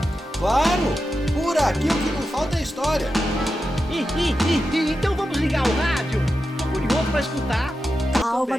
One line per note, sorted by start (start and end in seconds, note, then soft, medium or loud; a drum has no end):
0.00 0.17 G1 loud
0.00 2.50 D4 medium
0.00 2.49 G4 medium
0.00 2.50 C5 medium
0.00 kick loud
0.00 closed hi-hat medium
0.18 closed hi-hat soft
0.34 0.48 G1 medium
0.34 closed hi-hat medium
0.50 0.64 G1 medium
0.50 closed hi-hat medium
0.65 0.79 G1 loud
0.65 snare loud
0.65 clap loud
0.65 closed hi-hat medium
0.81 0.95 G1 medium
0.81 closed hi-hat soft
0.97 closed hi-hat medium
1.12 1.26 G1 medium
1.12 closed hi-hat medium
1.28 1.42 G1 loud
1.28 kick loud
1.28 closed hi-hat medium
1.44 closed hi-hat soft
1.59 1.73 G1 medium
1.59 closed hi-hat medium
1.75 1.89 D2 medium
1.75 closed hi-hat medium
1.90 2.04 G1 loud
1.90 snare loud
1.90 clap loud
1.90 closed hi-hat medium
2.06 2.20 G1 medium
2.06 closed hi-hat soft
2.22 open hi-hat medium
2.37 2.51 G1 medium
2.37 closed hi-hat medium
2.53 2.67 F1 loud
2.53 5.00 F3 medium
2.53 8.22 C4 medium
2.53 5.00 D#4 medium
2.53 5.00 G#4 medium
2.53 7.49 G5 medium
2.53 kick loud
2.53 closed hi-hat medium
2.69 closed hi-hat soft
2.84 2.98 F1 medium
2.84 closed hi-hat medium
3.00 3.14 F1 medium
3.00 closed hi-hat soft
3.15 3.29 F1 loud
3.15 snare loud
3.15 clap loud
3.15 closed hi-hat medium
3.31 3.45 F1 medium
3.31 closed hi-hat soft
3.47 snare medium
3.47 closed hi-hat medium
3.62 3.76 F1 medium
3.62 closed hi-hat medium
3.78 3.92 F1 loud
3.78 kick loud
3.78 closed hi-hat medium
3.94 closed hi-hat soft
4.09 4.23 F1 medium
4.09 closed hi-hat medium
4.25 4.39 C2 medium
4.25 closed hi-hat medium
4.40 4.54 F2 loud
4.40 snare loud
4.40 clap medium
4.40 closed hi-hat medium
4.56 4.70 F1 medium
4.56 closed hi-hat soft
4.72 open hi-hat medium
4.87 5.01 D#1 medium
4.87 closed hi-hat medium
5.03 5.17 C2 loud
5.03 8.22 C3 medium
5.03 8.22 D#4 medium
5.03 8.22 G4 medium
5.03 kick loud
5.03 closed hi-hat soft
5.19 closed hi-hat soft
5.34 5.48 C2 medium
5.34 closed hi-hat medium
5.50 5.64 C2 medium
5.50 closed hi-hat soft
5.65 5.79 C2 loud
5.65 snare loud
5.65 clap loud
5.65 closed hi-hat medium
5.81 5.95 C2 medium
5.81 closed hi-hat soft
5.97 closed hi-hat medium
6.12 6.26 C2 medium
6.12 closed hi-hat medium
6.28 6.42 C2 loud
6.28 kick loud
6.28 closed hi-hat medium
6.44 closed hi-hat soft
6.59 6.73 C2 medium
6.59 closed hi-hat medium
6.75 6.89 G1 medium
6.75 closed hi-hat medium
6.90 7.04 C2 loud
6.90 snare loud
6.90 clap medium
6.90 closed hi-hat medium
7.06 7.20 C2 medium
7.06 closed hi-hat soft
7.22 open hi-hat medium
7.37 7.51 C2 medium
7.37 closed hi-hat medium
7.53 7.67 C2 loud
7.53 8.22 F5 medium
7.53 kick loud
7.53 closed hi-hat medium
7.69 closed hi-hat soft
7.84 7.98 C2 loud
7.84 closed hi-hat medium
8.00 8.14 C2 medium
8.00 closed hi-hat soft
8.15 8.22 C2 loud
8.15 snare loud
8.15 clap loud
8.15 closed hi-hat medium